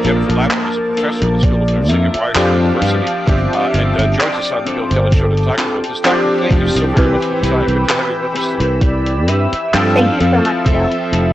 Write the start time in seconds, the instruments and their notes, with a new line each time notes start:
Already playing: electric grand piano F3 A#3 D4 A4 A#4, analog synth pad A#3 A5 D6, soft synth lead A#4
0.04 fretless electric bass A#1, clean electric guitar A#3 D4 F4 A4, closed hi-hat
0.29 fretless electric bass A#1, closed hi-hat
0.51 clap, closed hi-hat
0.96 clean electric guitar A#3 D4 F4 A4, closed hi-hat
1.21 fretless electric bass A#1, closed hi-hat
1.43 soft synth lead D5, kick, closed hi-hat
1.68 closed hi-hat
1.89 fretless electric bass F2, clean electric guitar A#3 D4 F4 A#4, soft synth lead E5, closed hi-hat
2.14 muted fretless electric bass stroke, closed hi-hat
2.34 fretless electric bass F2, electric grand piano F3 C4 D4 G4, soft synth lead F5, clap, closed hi-hat
2.81 fretless electric bass G2, clean electric guitar C4 D4 F4 G4, analog synth pad G5, closed hi-hat
3.07 closed hi-hat
3.26 fretless electric bass G1, electric grand piano F3 C4 D4 G4, soft synth lead E5, kick, closed hi-hat
3.53 closed hi-hat
3.73 fretless electric bass G1, clean electric guitar C4 D4 F4 G4, closed hi-hat
3.98 fretless electric bass G1, closed hi-hat
4.20 soft synth lead D5, clap, closed hi-hat
4.45 closed hi-hat
4.65 clean electric guitar C4 D4 F4 A4, soft synth lead C5, closed hi-hat
4.91 fretless electric bass G1, closed hi-hat
5.12 soft synth lead A4, kick, closed hi-hat
5.37 closed hi-hat
5.58 clean electric guitar C4 D4 F4 A4, clap, closed hi-hat
5.84 closed hi-hat
6.04 electric grand piano F3 C4 D4 G4, clap, closed hi-hat
6.50 fretless electric bass F1, clean electric guitar C4 D4 F4 G4, kick, closed hi-hat
6.75 fretless electric bass C2, closed hi-hat
6.96 fretless electric bass C2, electric grand piano E3 C4 G4 B4, soft synth lead B4, analog synth pad B5 E6, kick, closed hi-hat
7.22 closed hi-hat
7.42 fretless electric bass C2, clean electric guitar C4 E4 G4 B4, closed hi-hat
7.67 fretless electric bass C2, closed hi-hat
7.89 clap, closed hi-hat
8.34 clean electric guitar C4 E4 G4 B4, closed hi-hat
8.60 fretless electric bass C2, closed hi-hat
8.81 soft synth lead D5, kick, closed hi-hat
9.06 closed hi-hat
9.27 fretless electric bass G2, clean electric guitar C4 E4 G4 B4, soft synth lead E5, closed hi-hat
9.53 muted fretless electric bass stroke, closed hi-hat
9.73 fretless electric bass G2, electric grand piano F3 C4 A4 G5, soft synth lead F5, clap, closed hi-hat
10.19 fretless electric bass F2, clean electric guitar C4 E4 F4 A4, analog synth pad A5, closed hi-hat
10.45 closed hi-hat
10.65 fretless electric bass F1, electric grand piano F3 C4 A4 E5, soft synth lead E5, kick, closed hi-hat
10.92 closed hi-hat
11.12 fretless electric bass F1, clean electric guitar C4 E4 F4 A4, closed hi-hat